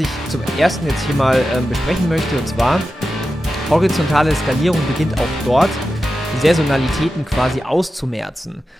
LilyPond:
<<
  \new Staff \with { instrumentName = "Tonewheel organ" } { \time 4/4 \key d \phrygian \tempo 4 = 140 <d' a' d''>1~ | <d' a' d''>1~ | <d' a' d''>1~ | <d' a' d''>2 <gis dis' bes'>4 <d' a' d''>4 |
<d' a' d''>8 r2. r8 | }
  \new Staff \with { instrumentName = "Distorted electric guitar" } { \clef bass \time 4/4 \key d \phrygian <d, a, d>8 <d, a,>8 <f, c f>8 <d, a,>8 <gis, ees gis>8 <d, a,>8 <d, a, d>8 <d, a,>8 | <c g c'>8 <d, a,>8 <d, a, d>8 <d, a,>8 <f, c f>8 r8 <a, e a>8 <d, a,>8 | <d, a, d>8 <d, a,>8 <f, c f>8 <d, a,>8 <gis, ees gis>8 <d, a,>8 <d, a, d>8 <d, a,>8 | <c g c'>8 <d, a,>8 <d, a, d>8 <d, a,>8 <gis, dis gis>4 <d, a, d>4 |
<d, a, d>8 r8 <d, a, d>8 r2 r8 | }
  \new Staff \with { instrumentName = "Distorted electric guitar" } { \clef bass \time 4/4 \key d \phrygian <d, a, d>8 <d, a,>8 <f, c f>8 <d, a,>8 <gis, ees gis>8 <d, a,>8 <d, a, d>8 <d, a,>8 | <c g c'>8 <d, a,>8 <d, a, d>8 <d, a,>8 <f, c f>8 r8 <a, e a>8 <d, a,>8 | <d, a, d>8 <d, a,>8 <f, c f>8 <d, a,>8 <gis, ees gis>8 <d, a,>8 <d, a, d>8 <d, a,>8 | <c g c'>8 <d, a,>8 <d, a, d>8 <d, a,>8 <gis, dis gis>4 <d, a, d>4 |
<d, a, d>8 r8 <d, a, d>8 r2 r8 | }
  \new Staff \with { instrumentName = "Picked electric bass" } { \clef bass \time 4/4 \key d \phrygian d,,8 d,,8 f,,8 d,,8 gis,,8 d,,8 d,,8 d,,8 | c,8 d,,8 d,,8 d,,8 f,,8 r8 a,,8 d,,8 | d,,8 d,,8 f,,8 d,,8 gis,,8 d,,8 d,,8 d,,8 | c,8 d,,8 d,,8 d,,8 gis,,4 d,,4 |
d,,8 r8 d,,8 r2 r8 | }
  \new DrumStaff \with { instrumentName = "Drums" } \drummode { \time 4/4 <bd cymr>8 cymr8 <cymr sn>8 cymr16 sn16 <bd cymr>8 cymr8 <cymr sn>8 cymr8 | <bd cymr>8 cymr8 <cymr sn>8 cymr8 <bd cymr>8 cymr8 <cymr sn>8 cymr8 | <bd cymr>8 cymr8 <cymr sn>8 cymr16 sn16 <bd cymr>8 cymr8 <cymr sn>8 cymr8 | <bd cymr>8 cymr8 <cymr sn>8 cymr16 sn16 <bd cymr>8 cymr8 <cymr sn>8 cymr8 |
<bd sn>4 <cymc bd>4 r4 r4 | }
>>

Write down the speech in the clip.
ich zum ersten jetzt hier mal ähm, besprechen möchte. Und zwar, horizontale Skalierung beginnt auch dort, Saisonalitäten quasi auszumerzen.